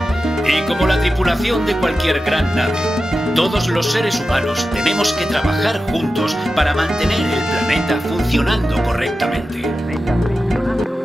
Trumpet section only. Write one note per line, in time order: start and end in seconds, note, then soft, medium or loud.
0.11 0.39 A#4 medium
0.11 0.39 F5 loud
0.40 0.66 G4 medium
0.40 0.66 D#5 loud
0.68 0.82 A#4 medium
0.68 0.82 G5 loud
0.84 1.10 A#4 medium
0.84 1.10 G5 loud
1.56 1.82 D#4 medium
1.56 1.82 A#4 medium
1.84 2.11 D#4 medium
1.84 2.10 C5 medium
2.12 2.41 F#4 medium
2.12 2.41 D#5 loud
2.40 2.70 G#4 loud
2.40 2.69 F5 loud
2.70 2.97 A4 medium
2.70 2.97 D#5 loud
2.99 3.12 A4 medium
2.99 3.12 F5 loud
3.13 3.40 A4 medium
3.13 3.40 F5 medium
3.87 4.13 D4 medium
3.87 4.13 A#4 medium
4.16 4.44 F4 medium
4.16 4.44 C5 loud
4.45 4.71 F4 medium
4.45 4.71 D5 medium
4.74 5.00 A#4 medium
4.74 5.00 F5 loud
5.03 5.29 G4 medium
5.03 5.29 D#5 loud
5.31 5.44 A#4 medium
5.31 5.44 G5 loud
5.45 5.72 A#4 medium
5.45 5.72 G5 loud
6.17 6.44 D#4 medium
6.17 6.44 A#4 medium
6.45 6.73 D#4 medium
6.45 6.72 C5 medium
6.74 6.88 F#4 medium
6.74 6.87 D5 loud
6.88 7.18 F#4 medium
6.88 7.18 D#5 loud
7.17 8.35 A4 loud
7.17 8.33 F5 loud